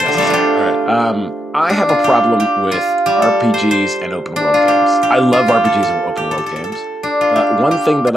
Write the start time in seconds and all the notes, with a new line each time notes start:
Already playing: A4 D5
0.00 C5
0.06 C3 D3
0.13 F3 G3
0.18 A3 C4 A4
0.27 D4 F4
0.34 G4
1.70 D4
1.89 F4
2.04 G4
2.40 G4
2.72 F4
3.06 G3 G4
3.22 A4
3.54 C5
3.71 C5
4.36 D4
4.54 F4
4.68 G4
5.03 G4
5.33 F4
5.48 G4
5.65 A4
5.83 A4
6.17 G4
6.31 A4
6.38 A4
6.46 A4
6.56 A4
6.64 A4
6.72 A4
7.03 D4
7.21 F4
7.36 G4
7.71 G4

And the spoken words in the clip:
necessary. all right. Um, I have a problem with RPGs and open world games. I love RPGs and open world games, but one thing that